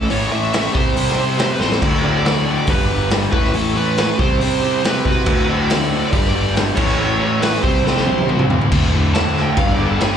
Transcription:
Already playing: overdriven electric guitar A3
0.08 picked electric bass A1, overdriven electric guitar A2 E3 A3, lead electric guitar A4 C#5, open hi-hat
0.30 overdriven electric guitar A2 E3 A3, lead electric guitar A4 E5
0.53 overdriven electric guitar A2 E3 A3, snare, open hi-hat
0.72 picked electric bass C2, overdriven electric guitar C3 G3 C4, lead electric guitar G4 C5, kick
0.95 overdriven electric guitar C3 G3 C4, picked electric bass C3, open hi-hat
1.09 snare
1.17 overdriven electric guitar C3 G3 C4
1.38 overdriven electric guitar C3 G3 C4, lead electric guitar G4 C5, snare, open hi-hat
1.54 lead electric guitar G4 B4
1.59 picked electric bass A1, overdriven electric guitar C3 G3 C4, lead electric guitar A4 C5, snare
1.72 snare
1.81 overdriven electric guitar D2 A2 D3, picked electric bass D2, lead electric guitar A4 D5, kick, crash
2.02 overdriven electric guitar D2 A2 D3, lead electric guitar A4 D5
2.24 overdriven electric guitar D2 A2 D3, snare, open hi-hat
2.46 overdriven electric guitar D2 A2 D3
2.67 picked electric bass G1, overdriven electric guitar G2 D3 G3, lead electric guitar G4 B4, kick, open hi-hat
2.89 overdriven electric guitar G2 D3 G3
3.10 overdriven electric guitar G2 D3 G3, snare, open hi-hat
3.32 picked electric bass A1, overdriven electric guitar A2 E3 A3, lead electric guitar E4 B4, kick
3.44 snare
3.53 picked electric bass A1, overdriven electric guitar A2 E3 A3, lead electric guitar E4 A4, open hi-hat
3.75 overdriven electric guitar A2 E3 A3, lead electric guitar E4 B4
3.97 overdriven electric guitar A2 E3 A3, snare, open hi-hat
4.18 picked electric bass C2, overdriven electric guitar C3 G3 C4, lead electric guitar G4 C5, kick
4.40 picked electric bass C3, overdriven electric guitar C3 G3 C4, open hi-hat
4.61 overdriven electric guitar C3 G3 C4
4.84 overdriven electric guitar C3 G3 C4, lead electric guitar G4 B4, snare, open hi-hat
5.05 picked electric bass C2, overdriven electric guitar C3 G3 C4, lead electric guitar F#4 B4, kick
5.26 picked electric bass D2, overdriven electric guitar D2 A2 D3, kick, crash
5.48 overdriven electric guitar D2 A2 D3, lead electric guitar A4 D5
5.69 overdriven electric guitar D2 A2 D3, snare, open hi-hat
5.92 overdriven electric guitar D2 A2 D3
6.12 picked electric bass G1, overdriven electric guitar G2 D3 G3, lead electric guitar G4 D5, kick, open hi-hat
6.25 snare
6.35 overdriven electric guitar G2 D3 G3
6.55 overdriven electric guitar G2 D3 G3, snare, open hi-hat
6.75 picked electric bass A1, overdriven electric guitar A2 E3 A3, lead electric guitar A4 C#5, kick, crash
6.89 snare
6.97 picked electric bass A1, overdriven electric guitar A2 E3 A3
7.19 overdriven electric guitar A2 E3 A3
7.40 overdriven electric guitar A2 E3 A3, lead electric guitar E4 B4, snare, open hi-hat
7.62 picked electric bass C2, overdriven electric guitar C3 G3 C4, lead electric guitar G4 C5, kick
7.84 overdriven electric guitar C3 G3 C4, picked electric bass C3, snare
7.97 snare
8.05 picked electric bass B1, overdriven electric guitar C3 G3 C4, high tom
8.18 high tom
8.27 picked electric bass C2, overdriven electric guitar C3 G3 C4, mid tom
8.39 mid tom
8.48 picked electric bass D2, overdriven electric guitar C3 G3 C4, floor tom
8.61 floor tom
8.70 overdriven electric guitar D2 A2 D3, picked electric bass D2, kick, crash
8.91 overdriven electric guitar D2 A2 D3
9.13 overdriven electric guitar D2 A2 D3, lead electric guitar A5, snare, crash
9.34 overdriven electric guitar D2 A2 D3, snare
9.42 lead electric guitar G5
9.57 picked electric bass G1, overdriven electric guitar G2 D3 G3, lead electric guitar F5, kick, crash
9.72 lead electric guitar D5
9.77 overdriven electric guitar G2 D3 G3
9.86 lead electric guitar A4
9.99 overdriven electric guitar G2 D3 G3, lead electric guitar G#4, snare, crash

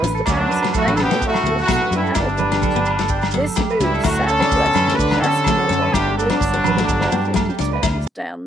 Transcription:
Already playing: clean electric guitar B4
0.02 fingered electric bass A1, steel-string acoustic guitar D4, muted conga, maracas
0.15 clean electric guitar A4, maracas
0.26 fingered electric bass D2, trombone F#2, horn section F#3 D4, steel-string acoustic guitar E4, clean electric guitar D5, kick, snare, muted conga, low agogo, maracas
0.49 clean electric guitar B4, muted conga, high conga, maracas
0.63 steel-string acoustic guitar D4, snare, low agogo
0.74 trombone A2, horn section A3 F#4, clean electric guitar A4, kick, snare, high conga, maracas
0.87 fingered electric bass A1, steel-string acoustic guitar B3, clean electric guitar B4, maracas
0.94 trombone C#3, horn section A4, low agogo, maracas
0.98 trombone B2, horn section B3, snare
1.03 horn section G4
1.10 steel-string acoustic guitar A3, clean electric guitar A4, snare, maracas
1.21 clean electric guitar F#4, kick, muted conga, maracas
1.25 trombone A2, horn section A3 F#4
1.34 snare, low agogo, maracas
1.44 fingered electric bass D2, steel-string acoustic guitar B3, clean electric guitar A4, maracas
1.58 trombone A2, horn section A3 F#4, snare, maracas
1.68 fingered electric bass B2, steel-string acoustic guitar A3, clean electric guitar A4, kick, snare, high conga, low agogo, maracas
1.80 clean electric guitar B4, maracas
1.91 fingered electric bass F#2, trombone G2, horn section G3, steel-string acoustic guitar D4, muted conga, maracas
1.95 horn section E4
2.04 clean electric guitar A4, maracas
2.14 fingered electric bass G1, horn section G3, steel-string acoustic guitar E4, clean electric guitar D5, kick, snare, muted conga, low agogo, maracas
2.19 trombone G2, horn section D4
2.29 maracas
2.38 clean electric guitar B4, muted conga, high conga, maracas
2.51 steel-string acoustic guitar D4, snare, low agogo, maracas
2.62 clean electric guitar A4, kick, high conga, low conga, maracas
2.75 fingered electric bass G1, steel-string acoustic guitar B3, clean electric guitar B4, maracas
2.85 low agogo, maracas
2.99 steel-string acoustic guitar A3, clean electric guitar A4, snare, maracas
3.08 clean electric guitar G4, kick, muted conga, maracas
3.21 snare, low agogo, maracas
3.31 steel-string acoustic guitar B3, clean electric guitar A4, high conga, maracas
3.56 steel-string acoustic guitar A3, clean electric guitar G4, kick, snare, high conga, low agogo, maracas
3.70 clean electric guitar B4, maracas
3.80 fingered electric bass C#2, trombone G2, horn section G3 E4, steel-string acoustic guitar D4, snare, maracas
3.94 clean electric guitar A4, maracas
4.04 fingered electric bass D2, trombone A2, horn section A3 F#4, steel-string acoustic guitar E4, kick, snare, crash, muted conga, low agogo, maracas
4.27 trombone D3, horn section C#4 A4, clean electric guitar A4, maracas
4.40 steel-string acoustic guitar D4, clean electric guitar D5, snare, low agogo, maracas
4.51 fingered electric bass D2, kick, maracas
4.65 steel-string acoustic guitar B3, maracas
4.75 fingered electric bass F#2, clean electric guitar B4, snare, high conga, low agogo, maracas
4.88 steel-string acoustic guitar A3, clean electric guitar A4, snare, maracas
4.96 fingered electric bass D2, trombone D3, horn section D4 B4, kick
5.00 muted conga, maracas
5.11 clean electric guitar F#4, snare, low agogo
5.20 fingered electric bass D3, trombone D3, horn section C#4 A4, clean electric guitar G4
5.24 steel-string acoustic guitar B3, maracas
5.36 maracas
5.44 steel-string acoustic guitar A3, clean electric guitar A4, kick, snare, high conga, low agogo, maracas
5.58 clean electric guitar F#4, maracas
5.68 fingered electric bass F#2, steel-string acoustic guitar D4, clean electric guitar C#5, snare
5.72 muted conga, high conga, maracas
5.82 clean electric guitar B4
5.92 fingered electric bass G1, trombone D3, horn section D4 G4, steel-string acoustic guitar E4, kick, snare, muted conga, low agogo, maracas
6.16 trombone G2, horn section F#3 D4, clean electric guitar A4, muted conga, maracas
6.29 steel-string acoustic guitar D4, clean electric guitar D5, snare, low agogo, maracas
6.41 fingered electric bass G1, kick, maracas
6.54 steel-string acoustic guitar B3, maracas
6.64 fingered electric bass A1, clean electric guitar B4, high conga, low agogo, maracas
6.77 steel-string acoustic guitar A3, clean electric guitar A4, snare, maracas
6.88 fingered electric bass G1, kick, muted conga, maracas
7.01 clean electric guitar F#4, snare, low agogo
7.12 fingered electric bass G2, steel-string acoustic guitar B3, clean electric guitar G4, maracas
7.25 maracas
7.34 steel-string acoustic guitar A3, clean electric guitar A4, kick, snare, high conga, low agogo, maracas
7.49 clean electric guitar G4, maracas
7.59 fingered electric bass C#2, steel-string acoustic guitar D4, clean electric guitar D5, snare, muted conga, maracas
7.73 clean electric guitar B4
7.83 fingered electric bass D2, steel-string acoustic guitar E4, kick, snare, muted conga, low agogo, maracas

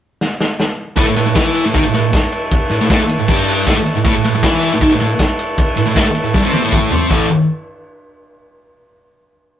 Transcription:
0.21 snare
0.41 snare
0.60 snare
0.96 distorted electric guitar A2 A3, transistor combo organ E4 A4 C#5, kick, ride
1.07 distorted electric guitar A2
1.16 distorted electric guitar A2, ride
1.26 distorted electric guitar A2
1.35 distorted electric guitar E3 E4, kick, snare, ride, tambourine
1.55 ride
1.65 distorted electric guitar A2
1.74 distorted electric guitar D#3 D#4, kick, ride
1.84 distorted electric guitar A2
1.94 distorted electric guitar A2, ride
2.13 kick, snare, ride, tambourine
2.32 ride
2.52 kick, ride
2.71 distorted electric guitar A2, ride
2.81 distorted electric guitar A2
2.90 distorted electric guitar A2 A3, kick, snare, ride, tambourine
3.00 muted distorted electric guitar stroke
3.09 ride
3.19 distorted electric guitar A2
3.28 distorted electric guitar G2 G3, kick, ride
3.48 ride
3.67 distorted electric guitar A2 A3, kick, snare, ride, tambourine
3.77 muted distorted electric guitar stroke
3.86 ride
3.96 distorted electric guitar A2
4.04 distorted electric guitar A2 A3, transistor combo organ E4 A4 C#5, kick, ride
4.16 distorted electric guitar A2
4.24 distorted electric guitar A2, ride
4.35 distorted electric guitar A2
4.43 distorted electric guitar E3 E4, kick, snare, ride, tambourine
4.63 ride
4.74 distorted electric guitar A2
4.81 distorted electric guitar D#3 D#4, kick, ride
4.93 distorted electric guitar A2
5.00 distorted electric guitar A2, ride
5.19 kick, snare, ride, tambourine
5.39 ride
5.58 kick, ride
5.77 distorted electric guitar A2, ride
5.87 distorted electric guitar A2
5.96 distorted electric guitar A2 A3, kick, snare, ride, tambourine
6.06 muted distorted electric guitar stroke
6.15 ride
6.24 distorted electric guitar A2
6.33 distorted electric guitar G2 G3, kick, snare
6.43 distorted electric guitar C3 C4
6.53 high tom
6.63 distorted electric guitar A2 A3
6.72 kick, mid tom, tambourine
6.91 distorted electric guitar C3 C4, floor tom
7.10 distorted electric guitar A2 E3 A3, transistor combo organ E4 A4 C#5, kick, tambourine, crash

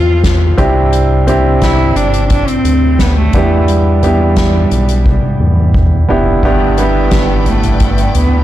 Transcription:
Already playing: analog synth bass E2, grand piano F3 C4 E4 C5, cello F4
0.24 kick, snare, closed hi-hat
0.58 analog synth bass C2, grand piano C3 C4 D4 E4 G4, kick, closed hi-hat, floor tom
0.93 closed hi-hat
1.27 grand piano C4 D4 E4 G4, closed hi-hat, floor tom
1.61 cello E4, kick, snare, closed hi-hat
1.95 analog synth bass G1, cello D4, closed hi-hat
2.14 closed hi-hat
2.30 cello D4, kick, closed hi-hat
2.47 cello C4, closed hi-hat
2.65 analog synth bass D2, closed hi-hat
2.99 cello B3, kick, snare, closed hi-hat
3.17 cello A3
3.33 analog synth bass E2, grand piano E3 B3 D4 E4 G4, kick, closed hi-hat, floor tom
3.68 cello G3, closed hi-hat
4.03 grand piano B3 D4 E4 G4, closed hi-hat, floor tom
4.36 kick, snare, closed hi-hat
4.71 analog synth bass B1, closed hi-hat
4.89 closed hi-hat
5.06 kick, high tom
5.23 high tom
5.40 analog synth bass E2, mid tom
5.57 mid tom
5.74 kick, mid tom
5.91 mid tom
6.08 analog synth bass F1, grand piano B3 D4 E4 G4, floor tom
6.26 floor tom
6.43 analog synth bass G1, grand piano G2 B3 D4 E4 G4, string section E4 B4 D5 G5, kick, crash
6.77 grand piano B3 D4 E4 G4, cello B3, closed hi-hat
7.11 kick, snare, closed hi-hat
7.46 cello A3, closed hi-hat, floor tom
7.63 closed hi-hat, floor tom
7.80 kick, closed hi-hat
7.98 closed hi-hat
8.15 analog synth bass D2, cello B3, closed hi-hat, floor tom

